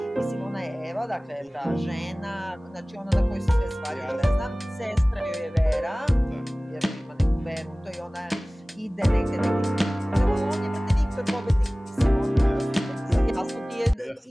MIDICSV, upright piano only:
0, 0, Header, 1, 2, 480
1, 0, Start_track
1, 0, Key_signature, -2, "minor"
1, 0, Tempo, 740741
1, 106, Time_signature, 4, 2, 24, 8
1, 9029, End_track
2, 0, Start_track
2, 0, Title_t, "Upright piano"
2, 0, Program_c, 0, 0
2, 0, Control_c, 0, 64, 127
2, 0, Note_on_c, 0, 43, 50
2, 0, Note_on_c, 0, 53, 45
2, 0, Note_on_c, 0, 59, 55
2, 0, Note_on_c, 0, 65, 72
2, 0, Note_on_c, 0, 67, 77
2, 0, Note_on_c, 0, 68, 86
2, 0, Note_on_c, 0, 71, 87
2, 0, Note_on_c, 0, 74, 88
2, 101, Note_on_c, 0, 72, 85
2, 104, Note_on_c, 0, 48, 50
2, 107, Note_on_c, 0, 52, 47
2, 109, Note_on_c, 0, 58, 61
2, 114, Control_c, 0, 64, 0
2, 115, Note_off_c, 0, 59, 0
2, 116, Note_off_c, 0, 74, 0
2, 117, Note_off_c, 0, 43, 0
2, 118, Note_off_c, 0, 65, 0
2, 118, Note_off_c, 0, 71, 0
2, 119, Note_off_c, 0, 53, 0
2, 119, Note_off_c, 0, 67, 0
2, 121, Note_off_c, 0, 68, 0
2, 214, Control_c, 0, 64, 127
2, 442, Note_off_c, 0, 48, 0
2, 443, Note_off_c, 0, 52, 0
2, 445, Note_off_c, 0, 58, 0
2, 833, Control_c, 0, 64, 0
2, 947, Control_c, 0, 64, 127
2, 1065, Note_on_c, 0, 41, 54
2, 1071, Note_on_c, 0, 51, 45
2, 1074, Note_on_c, 0, 58, 56
2, 1757, Note_off_c, 0, 72, 0
2, 2000, Note_off_c, 0, 41, 0
2, 2002, Note_off_c, 0, 51, 0
2, 2004, Note_off_c, 0, 58, 0
2, 2021, Note_on_c, 0, 72, 94
2, 2025, Note_on_c, 0, 43, 54
2, 2028, Note_on_c, 0, 53, 50
2, 2032, Note_on_c, 0, 58, 58
2, 2034, Control_c, 0, 64, 0
2, 2129, Control_c, 0, 64, 127
2, 2261, Note_on_c, 0, 70, 89
2, 2270, Note_off_c, 0, 72, 0
2, 2646, Note_on_c, 0, 72, 81
2, 2658, Note_off_c, 0, 70, 0
2, 2719, Note_off_c, 0, 43, 0
2, 2721, Note_off_c, 0, 53, 0
2, 2723, Note_off_c, 0, 58, 0
2, 2744, Note_on_c, 0, 43, 55
2, 2746, Note_on_c, 0, 74, 108
2, 2747, Note_off_c, 0, 72, 0
2, 2749, Note_on_c, 0, 53, 46
2, 2752, Note_on_c, 0, 59, 53
2, 2754, Control_c, 0, 64, 0
2, 2867, Control_c, 0, 64, 127
2, 3361, Note_off_c, 0, 74, 0
2, 3371, Note_on_c, 0, 74, 91
2, 3439, Note_off_c, 0, 43, 0
2, 3441, Note_off_c, 0, 53, 0
2, 3443, Note_off_c, 0, 59, 0
2, 3666, Note_on_c, 0, 71, 55
2, 3679, Note_off_c, 0, 74, 0
2, 3704, Note_off_c, 0, 71, 0
2, 3709, Note_on_c, 0, 72, 95
2, 3945, Note_on_c, 0, 48, 56
2, 3951, Note_on_c, 0, 52, 50
2, 3953, Note_on_c, 0, 58, 61
2, 3954, Control_c, 0, 64, 0
2, 4067, Control_c, 0, 64, 127
2, 4640, Note_off_c, 0, 48, 0
2, 4643, Note_off_c, 0, 52, 0
2, 4643, Note_off_c, 0, 58, 0
2, 4664, Note_on_c, 0, 41, 52
2, 4666, Note_on_c, 0, 51, 46
2, 4671, Note_on_c, 0, 58, 55
2, 4672, Control_c, 0, 64, 0
2, 4772, Control_c, 0, 64, 127
2, 5122, Note_off_c, 0, 72, 0
2, 5359, Note_off_c, 0, 41, 0
2, 5360, Note_off_c, 0, 51, 0
2, 5362, Note_off_c, 0, 58, 0
2, 5843, Note_on_c, 0, 43, 82
2, 5852, Note_on_c, 0, 58, 72
2, 5864, Note_on_c, 0, 60, 76
2, 5872, Note_on_c, 0, 62, 78
2, 5873, Control_c, 0, 64, 0
2, 5881, Note_on_c, 0, 65, 81
2, 5894, Note_on_c, 0, 69, 91
2, 6003, Control_c, 0, 64, 127
2, 6067, Note_off_c, 0, 43, 0
2, 6072, Note_off_c, 0, 58, 0
2, 6078, Note_off_c, 0, 60, 0
2, 6082, Note_off_c, 0, 62, 0
2, 6082, Note_on_c, 0, 43, 81
2, 6086, Note_off_c, 0, 65, 0
2, 6090, Note_on_c, 0, 58, 78
2, 6093, Note_off_c, 0, 69, 0
2, 6102, Note_on_c, 0, 60, 76
2, 6108, Note_on_c, 0, 62, 77
2, 6121, Note_on_c, 0, 65, 79
2, 6133, Note_on_c, 0, 69, 91
2, 6552, Note_off_c, 0, 43, 0
2, 6562, Note_on_c, 0, 43, 90
2, 6576, Note_on_c, 0, 59, 84
2, 6578, Note_off_c, 0, 58, 0
2, 6578, Note_off_c, 0, 62, 0
2, 6584, Note_off_c, 0, 60, 0
2, 6588, Note_on_c, 0, 62, 82
2, 6590, Note_off_c, 0, 65, 0
2, 6594, Control_c, 0, 64, 0
2, 6599, Note_off_c, 0, 69, 0
2, 6600, Note_on_c, 0, 65, 77
2, 6614, Note_on_c, 0, 67, 72
2, 6650, Note_off_c, 0, 67, 0
2, 6654, Note_on_c, 0, 68, 100
2, 6725, Control_c, 0, 64, 127
2, 7420, Note_off_c, 0, 43, 0
2, 7428, Note_off_c, 0, 59, 0
2, 7433, Note_off_c, 0, 62, 0
2, 7440, Note_off_c, 0, 65, 0
2, 7467, Note_off_c, 0, 68, 0
2, 7761, Note_on_c, 0, 48, 88
2, 7775, Note_on_c, 0, 58, 82
2, 7787, Note_on_c, 0, 62, 82
2, 7794, Control_c, 0, 64, 0
2, 7801, Note_on_c, 0, 64, 82
2, 7812, Note_on_c, 0, 67, 99
2, 7918, Control_c, 0, 64, 127
2, 7986, Note_off_c, 0, 48, 0
2, 7993, Note_off_c, 0, 58, 0
2, 8000, Note_off_c, 0, 62, 0
2, 8006, Note_off_c, 0, 64, 0
2, 8006, Note_on_c, 0, 48, 84
2, 8012, Note_off_c, 0, 67, 0
2, 8017, Note_on_c, 0, 58, 77
2, 8031, Note_on_c, 0, 62, 79
2, 8044, Note_on_c, 0, 64, 85
2, 8057, Note_on_c, 0, 67, 100
2, 8484, Note_on_c, 0, 53, 83
2, 8489, Note_off_c, 0, 58, 0
2, 8496, Note_off_c, 0, 48, 0
2, 8499, Note_on_c, 0, 58, 77
2, 8508, Note_off_c, 0, 62, 0
2, 8510, Note_on_c, 0, 60, 82
2, 8514, Control_c, 0, 64, 0
2, 8515, Note_off_c, 0, 64, 0
2, 8522, Note_off_c, 0, 67, 0
2, 8523, Note_on_c, 0, 63, 74
2, 8538, Note_on_c, 0, 67, 95
2, 8631, Control_c, 0, 64, 127
2, 9029, Note_off_c, 0, 53, 0
2, 9029, Note_off_c, 0, 58, 0
2, 9029, Note_off_c, 0, 60, 0
2, 9029, Note_off_c, 0, 63, 0
2, 9029, Note_off_c, 0, 67, 0
2, 9029, End_track
0, 0, End_of_file